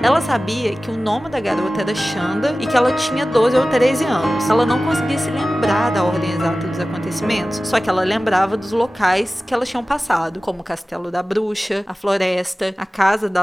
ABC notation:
X:1
M:6/8
L:1/8
Q:3/8=83
K:Ab
V:1 name="Grand piano"
c3 z3 | [cac']2 [gg'] [ff']2 [ee'] | [ebe']2 [dd'] [ebe']3 | [cac']2 [_g_g'] [ff']2 [ee'] |
[eae']2 [dd'] [_fd'_f']3 | [A,,,E,,A,CEAc']6- | [A,,,E,,A,CEAc']6 |]
V:2 name="Grand piano" clef=bass
[A,,,A,,E,CE]6 | [A,,,A,,] E, D, E, C E | [A,,,A,,] E, D, E, D G | [A,,,A,,] E, D, E, E _G |
[A,,,A,,] _F, E, F, D _F | z6 | z6 |]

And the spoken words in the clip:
Ela sabia que o nome da garota era Shanda e que ela tinha 12 ou 13 anos. Ela não conseguia se lembrar da ordem exata dos acontecimentos, só que ela lembrava dos locais que elas tinham passado, como o Castelo da Bruxa, a floresta, a casa da